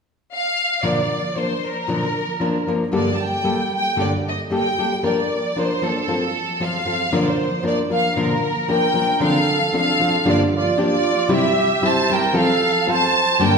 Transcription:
0.33 0.81 F5 medium
0.83 1.00 A#2 medium
0.83 0.99 D3 medium
0.83 1.00 F3 medium
0.83 1.00 A#3 medium
0.83 1.00 D4 medium
0.83 1.00 A#4 medium
0.83 1.36 D5 medium
1.36 1.52 F3 soft
1.36 1.53 A#3 soft
1.36 1.53 D4 medium
1.36 1.53 A#4 medium
1.36 1.64 C5 medium
1.67 2.69 A#4 medium
1.88 2.04 A#2 medium
1.88 2.05 D3 medium
1.88 2.05 F3 medium
1.88 2.05 A#3 medium
1.88 2.05 D4 medium
1.88 2.05 A#4 medium
2.40 2.56 F3 medium
2.40 2.57 A#3 medium
2.40 2.57 D4 medium
2.40 2.57 A#4 medium
2.67 2.83 F3 soft
2.67 2.83 A#3 medium
2.67 2.83 D4 medium
2.67 2.84 A#4 medium
2.92 3.08 G2 medium
2.92 3.08 D3 medium
2.92 3.09 G3 medium
2.92 3.09 A#3 medium
2.92 3.09 G4 medium
2.92 3.09 A4 medium
2.92 3.12 D5 medium
3.14 3.20 A5 medium
3.22 3.73 G5 medium
3.44 3.60 G3 medium
3.44 3.60 A#3 medium
3.44 3.61 G4 medium
3.44 3.61 A4 medium
3.75 3.97 G5 medium
3.96 4.13 G2 medium
3.96 4.13 D3 medium
3.96 4.13 G3 medium
3.96 4.13 A#3 medium
3.96 4.13 G4 medium
3.96 4.13 A4 medium
4.00 4.11 D5 medium
4.28 4.39 D#5 medium
4.50 4.66 G3 medium
4.50 4.67 A#3 medium
4.50 4.67 G4 medium
4.50 4.67 A4 medium
4.55 5.02 G5 medium
4.78 4.93 G3 soft
4.78 4.93 A#3 soft
4.78 4.93 G4 soft
4.78 4.94 A4 soft
5.03 5.19 F3 medium
5.03 5.19 A#3 medium
5.03 5.19 D4 medium
5.03 5.19 A#4 medium
5.03 5.57 D5 medium
5.56 5.72 F3 soft
5.56 5.72 A#3 medium
5.56 5.72 D4 medium
5.56 5.73 A#4 medium
5.56 5.84 C5 medium
5.82 5.97 F3 soft
5.82 5.98 A#3 soft
5.82 5.98 D4 soft
5.82 6.61 A4 medium
5.82 5.98 A#4 soft
6.08 6.24 F3 medium
6.08 6.24 C4 medium
6.08 6.24 F4 medium
6.08 6.25 A4 medium
6.60 6.76 F3 medium
6.60 6.76 C4 medium
6.60 6.76 F4 medium
6.60 6.77 A4 medium
6.60 7.13 F5 medium
6.85 7.01 F3 soft
6.85 7.02 C4 soft
6.85 7.02 F4 soft
6.85 7.02 A4 soft
7.12 7.28 A#2 medium
7.12 7.28 D3 medium
7.12 7.28 F3 medium
7.12 7.28 A#3 medium
7.12 7.28 D4 medium
7.12 7.28 A#4 medium
7.12 7.27 D5 medium
7.27 7.65 C5 medium
7.63 7.79 F3 medium
7.63 7.79 A#3 medium
7.63 7.80 D4 medium
7.63 7.80 A#4 medium
7.67 7.78 D5 medium
7.90 8.06 F3 soft
7.90 8.06 A#3 soft
7.90 8.06 D4 soft
7.90 8.06 A#4 medium
7.90 8.16 F5 medium
8.16 8.32 A#2 medium
8.16 8.33 D3 medium
8.16 8.33 F3 medium
8.16 8.33 A#3 medium
8.16 8.33 D4 medium
8.16 8.33 A#4 medium
8.20 8.98 A#4 medium
8.68 8.85 F3 soft
8.68 8.85 A#3 medium
8.68 8.85 D4 medium
8.68 9.26 A#4 medium
8.68 8.86 A#4 medium
8.68 9.19 G5 medium
8.94 9.10 F3 soft
8.94 9.11 A#3 soft
8.94 9.11 D4 medium
8.94 9.11 A#4 soft
9.20 9.37 D3 medium
9.20 9.37 F3 medium
9.20 9.38 C4 medium
9.20 9.38 D4 medium
9.20 9.38 A4 medium
9.20 9.76 A4 medium
9.24 9.75 F5 medium
9.73 9.90 F3 medium
9.73 9.90 C4 medium
9.73 9.91 D4 medium
9.73 9.91 A4 medium
9.73 10.24 F5 medium
9.78 10.25 A4 medium
10.00 10.16 F3 soft
10.00 10.16 C4 medium
10.00 10.16 D4 soft
10.00 10.17 A4 medium
10.25 10.42 G2 medium
10.25 10.42 D3 medium
10.25 10.42 F3 medium
10.25 10.42 A#3 medium
10.25 10.42 D4 medium
10.25 10.43 G4 medium
10.29 10.41 F4 medium
10.29 10.41 D5 medium
10.56 10.79 F4 medium
10.56 10.79 D5 medium
10.77 10.94 F3 medium
10.77 10.94 A#3 medium
10.77 10.94 D4 medium
10.77 10.94 G4 medium
10.84 11.35 F4 medium
10.84 11.30 D5 medium
11.29 11.46 C3 medium
11.29 11.46 G3 medium
11.29 11.46 C4 medium
11.29 11.46 E4 medium
11.29 11.46 G4 medium
11.34 11.88 G4 medium
11.34 11.85 E5 medium
11.82 11.98 G3 medium
11.82 11.99 C4 medium
11.82 11.99 E4 medium
11.82 11.99 G4 medium
11.82 12.11 A5 medium
11.86 12.15 C5 medium
12.09 12.25 G3 medium
12.09 12.25 C4 soft
12.09 12.26 E4 soft
12.09 12.25 G4 medium
12.09 12.37 A#4 medium
12.09 12.37 G5 medium
12.33 12.50 F3 medium
12.33 12.50 C4 medium
12.33 12.51 F4 medium
12.33 12.51 A4 medium
12.38 12.91 A4 medium
12.38 12.86 F5 medium
12.86 13.03 F3 medium
12.86 13.04 C4 medium
12.86 13.04 F4 medium
12.86 13.04 A4 medium
12.86 13.46 C5 medium
12.92 13.43 A5 loud
13.39 13.57 G2 medium
13.39 13.57 D3 medium
13.39 13.57 G3 medium
13.39 13.57 A#3 medium
13.39 13.57 D4 medium
13.39 13.57 G4 medium
13.43 13.57 A#4 medium
13.43 13.57 G5 medium

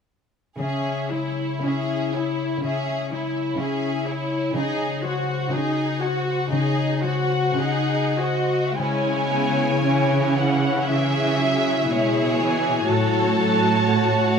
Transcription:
0.58 1.49 C#3 soft
0.58 2.62 C#3 soft
0.58 1.08 C#4 soft
0.58 1.07 G#4 soft
0.58 1.08 E5 soft
1.11 3.10 G#3 soft
1.11 1.63 E4 soft
1.11 1.64 E4 soft
1.11 1.63 C#5 soft
1.63 2.49 C#3 soft
1.63 2.14 C#4 soft
1.63 3.57 E4 soft
1.63 2.14 G#4 soft
1.63 2.15 E5 soft
2.13 2.63 E4 soft
2.13 2.64 E4 soft
2.13 4.05 G#4 soft
2.13 2.63 C#5 soft
2.62 3.45 C#3 soft
2.62 4.54 C#3 soft
2.62 3.08 C#4 soft
2.62 3.08 G#4 soft
2.62 3.08 E5 soft
3.11 5.03 G#3 soft
3.11 3.58 E4 soft
3.11 3.59 E4 soft
3.11 3.59 C#5 soft
3.58 4.42 C#3 soft
3.58 4.07 C#4 soft
3.58 4.60 E4 soft
3.58 4.07 G#4 soft
3.58 4.07 E5 soft
4.05 4.55 E4 soft
4.05 4.57 E4 soft
4.05 5.99 G#4 soft
4.05 4.56 C#5 soft
4.55 5.38 C#3 soft
4.55 6.50 C#3 soft
4.55 5.01 D#4 soft
4.55 5.01 G#4 soft
4.55 5.01 D#5 soft
5.03 7.02 G#3 soft
5.03 5.52 F#4 soft
5.03 5.53 F#4 soft
5.03 5.52 C5 soft
5.51 6.37 C#3 soft
5.51 6.01 D#4 soft
5.51 7.56 F#4 soft
5.51 6.00 G#4 soft
5.51 6.00 D#5 soft
6.00 6.51 F#4 soft
6.00 8.17 G#4 soft
6.00 6.51 C5 soft
6.50 7.42 C#3 soft
6.50 8.77 C#3 soft
6.50 6.99 D#4 soft
6.50 6.99 G#4 soft
6.50 6.99 D#5 soft
7.01 10.88 G#3 soft
7.01 7.57 F#4 soft
7.01 7.56 C5 soft
7.01 8.13 F#5 soft
7.57 8.63 C#3 soft
7.57 8.18 D#4 soft
7.57 8.83 F#4 soft
7.57 8.18 G#4 soft
7.57 8.17 D#5 soft
8.17 8.78 F#4 soft
8.17 8.79 F#4 soft
8.17 10.19 G#4 soft
8.17 8.79 C5 soft
8.17 8.79 D#5 soft
8.77 11.86 C#3 soft
8.77 12.69 C#3 soft
8.77 9.80 G#3 soft
8.77 9.28 C#4 soft
8.77 9.81 E4 soft
8.77 10.86 C#5 soft
8.77 10.36 G#5 soft
9.15 11.23 C#4 soft
9.32 9.83 B3 soft
9.50 10.54 E4 soft
9.84 10.86 E3 soft
9.84 10.35 C#4 soft
9.84 10.87 E4 soft
9.84 11.90 C#5 soft
10.20 12.23 G#4 soft
10.36 11.87 C#4 soft
10.36 10.89 F#5 soft
10.55 11.55 E4 soft
10.88 11.39 E3 soft
10.88 12.93 G#3 soft
10.88 11.90 G#4 soft
10.88 12.40 E5 soft
10.88 11.91 E5 soft
11.24 13.20 C#4 soft
11.40 11.91 F#3 soft
11.57 12.55 E4 soft
11.89 12.88 B2 soft
11.89 12.40 G#3 soft
11.89 12.88 E4 soft
11.89 12.87 G#4 soft
11.89 13.86 C#5 soft
11.89 12.88 C#5 soft
12.25 12.93 G#4 soft
12.40 12.89 E3 soft
12.40 12.88 G#5 soft
12.57 12.93 E4 soft
12.88 14.39 A2 soft
12.88 13.36 F#3 soft
12.88 14.39 F#4 soft
12.88 13.87 A4 soft
12.88 14.39 C#5 soft
12.88 14.37 A5 soft
13.21 14.39 C#4 soft
13.37 13.86 F#3 soft
13.55 14.20 F#4 soft
13.87 14.37 A3 soft
13.87 14.39 F#4 soft
13.87 14.39 C#5 soft
14.21 14.39 F#4 soft

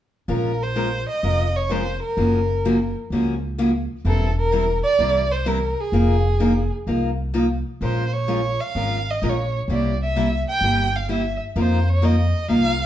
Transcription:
0.28 1.04 A#1 medium
0.28 0.50 F3 medium
0.28 0.51 G#3 medium
0.28 0.51 C#4 medium
0.28 0.51 F4 medium
0.28 0.51 A#4 medium
0.33 0.64 A#4 medium
0.63 1.08 C5 medium
0.75 0.87 F3 medium
0.75 0.88 G#3 medium
0.75 0.87 C#4 medium
0.75 0.88 F4 medium
0.75 0.88 A#4 medium
1.09 1.58 D#5 medium
1.23 1.98 F1 medium
1.23 1.45 F3 medium
1.23 1.45 G#3 soft
1.23 1.45 C#4 medium
1.23 1.45 F4 medium
1.23 1.45 A#4 medium
1.56 1.73 C#5 medium
1.69 1.81 F3 medium
1.69 1.82 G#3 medium
1.69 1.82 C#4 medium
1.69 1.82 F4 medium
1.69 1.82 A#4 medium
1.69 2.01 C5 medium
2.03 2.92 A#4 medium
2.17 2.92 F#1 medium
2.17 2.39 C#3 soft
2.17 2.39 F3 medium
2.17 2.39 A#3 medium
2.17 2.39 C#4 medium
2.17 2.39 F#4 medium
2.65 2.76 C#3 medium
2.65 2.76 F3 medium
2.65 2.76 A#3 medium
2.65 2.76 C#4 medium
2.65 2.76 F#4 medium
3.10 3.86 C#2 medium
3.10 3.34 C#3 medium
3.10 3.34 F3 medium
3.10 3.34 A#3 medium
3.10 3.34 C#4 medium
3.10 3.34 F#4 medium
3.58 3.70 C#3 medium
3.58 3.70 F3 medium
3.58 3.70 A#3 medium
3.58 3.70 C#4 medium
3.58 3.70 F#4 medium
4.05 4.80 E1 medium
4.05 4.27 E3 medium
4.05 4.27 G3 medium
4.05 4.28 C4 medium
4.05 4.27 E4 medium
4.05 4.35 A4 medium
4.05 4.27 A#4 medium
4.38 4.81 A#4 medium
4.52 4.64 E3 medium
4.52 4.64 G3 medium
4.52 4.64 C4 medium
4.52 4.64 E4 medium
4.52 4.64 A#4 medium
4.83 5.33 D5 medium
4.99 5.74 C2 medium
4.99 5.21 E3 medium
4.99 5.21 G3 medium
4.99 5.21 C4 medium
4.99 5.21 E4 medium
4.99 5.22 A#4 medium
5.31 5.49 C5 medium
5.46 5.58 E3 medium
5.46 5.58 G3 medium
5.46 5.58 C4 medium
5.46 5.58 E4 medium
5.46 5.58 A#4 medium
5.46 5.82 A#4 medium
5.81 6.72 G#4 medium
5.92 6.68 F1 medium
5.92 6.15 F3 medium
5.92 6.15 A#3 medium
5.92 6.15 D#4 medium
5.92 6.15 F4 medium
5.92 6.15 A#4 medium
6.40 6.52 F3 medium
6.40 6.52 A#3 medium
6.40 6.52 D#4 medium
6.40 6.52 F4 medium
6.40 6.52 A#4 medium
6.87 7.62 C2 medium
6.87 7.09 F3 soft
6.87 7.09 A#3 medium
6.87 7.09 D#4 medium
6.87 7.09 F4 medium
6.87 7.09 A#4 medium
7.34 7.45 F3 medium
7.34 7.45 A#3 medium
7.34 7.46 D#4 medium
7.34 7.46 F4 medium
7.34 7.46 A#4 medium
7.81 8.56 A#1 medium
7.81 8.03 F3 medium
7.81 8.03 G#3 medium
7.81 8.03 C#4 medium
7.81 8.03 F4 medium
7.81 8.03 A#4 medium
7.81 8.15 C5 medium
8.13 8.62 C#5 medium
8.28 8.39 F3 medium
8.28 8.40 G#3 medium
8.28 8.40 C#4 medium
8.28 8.40 F4 medium
8.28 8.40 A#4 medium
8.60 9.12 F5 medium
8.75 9.15 G#1 medium
8.75 8.97 F3 medium
8.75 8.97 G#3 medium
8.75 8.97 C#4 soft
8.75 8.98 F4 medium
8.75 8.98 A#4 medium
9.10 9.30 D#5 medium
9.22 9.62 A#1 medium
9.22 9.34 F3 medium
9.22 9.34 G#3 medium
9.22 9.34 C#4 medium
9.22 9.34 F4 medium
9.22 9.34 A#4 medium
9.29 9.56 C#5 medium
9.68 10.43 C2 medium
9.68 9.91 C3 medium
9.68 9.91 G3 medium
9.68 9.91 A#3 medium
9.68 9.91 E4 medium
9.68 9.92 G4 medium
9.72 9.99 D5 medium
10.02 10.44 E5 medium
10.16 10.27 C3 medium
10.16 10.28 G3 medium
10.16 10.28 A#3 medium
10.16 10.28 E4 medium
10.16 10.28 G4 medium
10.49 10.97 G5 medium
10.61 11.37 G1 medium
10.61 10.85 C3 medium
10.61 10.85 G3 medium
10.61 10.85 A#3 medium
10.61 10.85 E4 medium
10.61 10.85 G4 medium
10.96 11.11 F5 medium
11.09 11.21 C3 medium
11.09 11.21 G3 medium
11.09 11.21 A#3 medium
11.09 11.21 E4 medium
11.09 11.21 G4 medium
11.09 11.39 E5 medium
11.56 12.31 F2 medium
11.56 11.78 F3 medium
11.56 11.78 A#3 medium
11.56 11.78 D#4 medium
11.56 11.78 F4 medium
11.56 11.78 A#4 medium
11.60 11.91 C5 medium
11.89 12.06 C#5 medium
12.02 12.14 F3 medium
12.02 12.14 A#3 medium
12.02 12.15 D#4 medium
12.02 12.15 F4 medium
12.02 12.15 A#4 medium
12.02 12.50 D#5 medium
12.48 12.85 C2 medium
12.48 12.71 F3 medium
12.48 12.71 A#3 medium
12.48 12.71 D#4 medium
12.48 12.72 F4 medium
12.48 12.72 A#4 medium
12.48 12.85 F5 loud

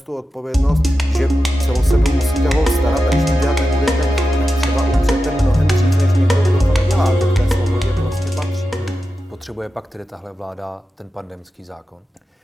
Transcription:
0.54 1.72 C#2 loud
0.54 5.05 C#4 medium
0.54 0.69 C#4 medium
0.54 10.25 C#4 medium
0.54 5.05 G#4 medium
0.54 5.05 C5 medium
0.54 5.05 D#5 medium
0.54 10.25 D#5 medium
0.54 5.05 F5 medium
0.54 kick medium
0.54 closed hi-hat medium
0.69 high tom medium
0.85 0.91 C#4 medium
0.85 closed hi-hat medium
1.00 finger snap medium
1.00 closed hi-hat medium
1.15 1.26 F4 loud
1.15 closed hi-hat medium
1.30 1.44 C#4 medium
1.30 closed hi-hat soft
1.45 finger snap medium
1.45 closed hi-hat medium
1.60 1.67 C#4 medium
1.60 closed hi-hat medium
1.75 2.32 C#2 medium
1.75 kick medium
1.75 closed hi-hat soft
1.79 kick medium
1.83 kick medium
1.87 2.02 F4 loud
1.87 kick medium
1.87 closed hi-hat soft
1.91 kick medium
1.94 kick medium
1.98 kick medium
2.02 2.20 C#4 medium
2.02 finger snap medium
2.02 kick loud
2.02 closed hi-hat medium
2.21 closed hi-hat medium
2.36 2.93 C#2 medium
2.36 2.43 C#4 medium
2.36 closed hi-hat medium
2.51 finger snap medium
2.51 kick loud
2.51 closed hi-hat soft
2.66 2.78 F4 loud
2.66 cross-stick loud
2.66 closed hi-hat medium
2.82 2.96 C#4 medium
2.97 3.22 C#2 medium
2.97 closed hi-hat medium
3.12 3.19 C#4 medium
3.12 finger snap soft
3.12 closed hi-hat soft
3.12 high tom medium
3.16 high tom medium
3.19 high tom medium
3.23 3.84 C#2 medium
3.23 closed hi-hat medium
3.23 high tom soft
3.27 high tom soft
3.42 3.54 F4 loud
3.42 closed hi-hat medium
3.57 3.72 C#4 medium
3.57 finger snap medium
3.57 closed hi-hat medium
3.73 closed hi-hat soft
3.88 5.05 C#2 medium
3.88 3.94 C#4 medium
3.88 cross-stick loud
3.88 closed hi-hat loud
4.03 closed hi-hat medium
4.18 4.29 F4 loud
4.18 finger snap medium
4.18 closed hi-hat medium
4.33 4.48 C#4 medium
4.33 closed hi-hat soft
4.48 closed hi-hat medium
4.63 4.70 C#4 medium
4.63 finger snap medium
4.63 closed hi-hat medium
4.78 closed hi-hat medium
4.94 5.05 F4 loud
4.94 kick loud
4.94 closed hi-hat soft
5.09 5.23 C#4 medium
5.09 10.20 F4 medium
5.09 10.20 F#4 medium
5.09 10.20 A#4 medium
5.09 cross-stick loud
5.09 closed hi-hat medium
5.24 closed hi-hat medium
5.39 6.56 F#2 loud
5.39 5.46 C#4 medium
5.39 kick medium
5.39 closed hi-hat soft
5.54 closed hi-hat soft
5.54 high tom medium
5.69 5.81 F#4 loud
5.69 finger snap medium
5.69 closed hi-hat medium
5.85 5.99 C#4 medium
5.92 closed hi-hat medium
6.00 closed hi-hat medium
6.15 6.22 C#4 medium
6.15 closed hi-hat soft
6.30 6.62 C#5 loud
6.30 finger snap medium
6.30 cross-stick loud
6.30 closed hi-hat medium
6.45 6.57 F#4 loud
6.45 closed hi-hat medium
6.60 7.17 F#2 medium
6.60 6.75 C#4 medium
6.60 7.53 C5 loud
6.60 kick loud
6.60 closed hi-hat medium
6.76 finger snap medium
6.76 closed hi-hat soft
6.91 6.98 C#4 medium
6.91 closed hi-hat medium
7.06 closed hi-hat medium
7.21 7.78 F#2 medium
7.21 7.32 F#4 loud
7.21 closed hi-hat medium
7.36 7.51 C#4 medium
7.36 finger snap soft
7.36 kick loud
7.36 closed hi-hat soft
7.51 9.64 C#5 loud
7.51 cross-stick loud
7.51 closed hi-hat medium
7.66 7.73 C#4 medium
7.66 closed hi-hat medium
7.82 8.07 F#2 loud
7.82 finger snap medium
7.82 kick medium
7.82 closed hi-hat soft
7.97 8.08 F#4 loud
7.97 closed hi-hat soft
7.97 high tom medium
8.12 8.69 F#2 medium
8.12 8.26 C#4 medium
8.12 closed hi-hat soft
8.17 closed hi-hat soft
8.22 closed hi-hat medium
8.27 closed hi-hat medium
8.32 closed hi-hat medium
8.37 closed hi-hat medium
8.42 8.49 C#4 medium
8.42 finger snap soft
8.42 closed hi-hat medium
8.57 closed hi-hat soft
8.73 9.35 F#2 medium
8.73 8.84 F#4 loud
8.73 cross-stick loud
8.73 closed hi-hat medium
8.88 9.02 C#4 medium
8.88 finger snap medium
8.88 closed hi-hat soft
9.03 closed hi-hat soft
9.18 9.25 C#4 medium
9.18 closed hi-hat soft
9.33 9.90 C#2 loud
9.48 9.63 C#4 medium
9.48 closed hi-hat soft
9.63 9.75 C4 medium
9.63 closed hi-hat medium
9.79 closed hi-hat soft
9.86 kick loud
9.94 10.10 A#2 loud
9.94 10.01 C#5 loud
9.94 finger snap medium
9.94 cross-stick loud
9.94 closed hi-hat medium
10.09 10.22 C#2 medium
10.09 closed hi-hat medium

